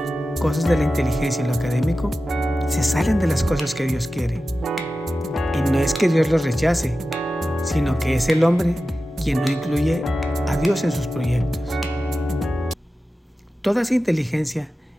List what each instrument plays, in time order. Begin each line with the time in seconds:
Already playing: tine electric piano C#3 D3 C#4 F#4 D5 E5
0.07 cabasa
0.36 sub bass D2, cabasa
0.53 cabasa
0.63 sub bass D2, tine electric piano D3 C#4 F#4, kick, cabasa
0.67 tine electric piano E5
0.95 cabasa
1.12 sub bass D1, cabasa
1.24 cabasa
1.53 kick, cabasa
1.70 cabasa
1.83 kick, cabasa
2.00 sub bass A1
2.12 kick, cabasa
2.27 sub bass D2, tine electric piano D3 C#4 F#4, cabasa
2.31 tine electric piano F#5
2.42 cabasa
2.71 cabasa
2.89 cabasa
2.98 sub bass E2, tine electric piano E3 D4 F#4 G#4 C#5, kick, mid tom, cabasa
3.30 cabasa
3.47 sub bass E1, mid tom, cabasa
3.59 finger snap, cabasa
3.88 kick, mid tom, cabasa
4.06 cabasa
4.18 kick, cabasa
4.35 mid tom
4.47 sub bass B1, cabasa
4.62 tine electric piano E3 D4 F#4 G#4, cabasa
4.67 tine electric piano B4
4.78 finger snap, mid tom, cabasa
5.07 sub bass E2, cabasa
5.24 mid tom, cabasa
5.34 sub bass E2, tine electric piano E3 D4 F#4 G#4 C#5, kick, cabasa
5.54 finger snap
5.66 mid tom, cabasa
5.83 sub bass E1, cabasa
5.96 finger snap, cabasa
6.12 mid tom
6.24 kick, cabasa
6.41 cabasa
6.53 kick, mid tom, cabasa
6.71 sub bass B1
6.83 kick, cabasa
7.00 mid tom, cabasa
7.11 tine electric piano E3 D4 F#4 G#4 C#5, finger snap, cabasa
7.41 sub bass E2, mid tom, cabasa
7.59 cabasa
7.69 sub bass D2, tine electric piano D3 C#4 F#4 E5, kick, cabasa
7.88 mid tom
8.00 cabasa
8.16 sub bass D1, cabasa
8.30 finger snap, mid tom, cabasa
8.59 kick, cabasa
8.77 mid tom, cabasa
8.89 kick, cabasa
9.17 sub bass A1, mid tom, cabasa
9.32 tine electric piano C#3 D3 F#4, cabasa
9.37 tine electric piano D5
9.47 finger snap, cabasa
9.64 mid tom
9.76 sub bass D2, cabasa
9.93 cabasa
10.03 sub bass D2, tine electric piano D3 C#4 F#4 E5, kick, mid tom, cabasa
10.23 finger snap
10.35 cabasa
10.52 sub bass D1, mid tom, cabasa
10.65 finger snap, cabasa
10.94 kick, mid tom, cabasa
11.12 cabasa
11.24 kick, cabasa
11.40 sub bass A1, mid tom
11.53 kick, cabasa
11.68 sub bass D2, tine electric piano D3 C#4 F#4, cabasa
11.72 tine electric piano F#5
11.83 finger snap, mid tom, cabasa
12.12 cabasa
12.29 mid tom, cabasa
12.40 sub bass E2, tine electric piano E3 D4 F#4 G#4, kick, mid tom, cabasa
12.44 tine electric piano C#5